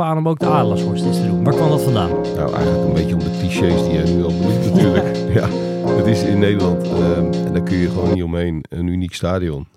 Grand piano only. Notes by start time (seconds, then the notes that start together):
0.40 A#2 F3 G#3 C#4
0.45 C5
1.02 F3 C4 A#4
1.45 A#2 F3
1.51 G#3 C#4
1.57 C5
2.10 G#3 A#3 D#4 C#5
2.54 A#2 F3
2.60 G#3 C#4
2.65 C5
3.55 F3 C4 A#4
3.68 A#2 F3 G#3 C#4
3.73 C5
4.41 F3 C4 A#4
4.73 A#2 F3
4.79 G#3 C#4
4.84 C5
5.49 F3 C4 A#4
5.84 A#2 F3 G#3
5.88 C#4 C5
6.59 F3 C4 A#4
6.90 A#2 F3
6.95 G#3 C#4
7.01 C5
7.99 A#2 F3
8.04 G#3 C#4
8.09 C5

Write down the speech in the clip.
aan om ook de Adelaarshorst eens te doen. Waar kwam dat vandaan? Nou, eigenlijk een beetje om de clichés die jij nu al benoemt natuurlijk. ja. het is in Nederland, ehm, en daar kun je gewoon niet omheen, een uniek stadion.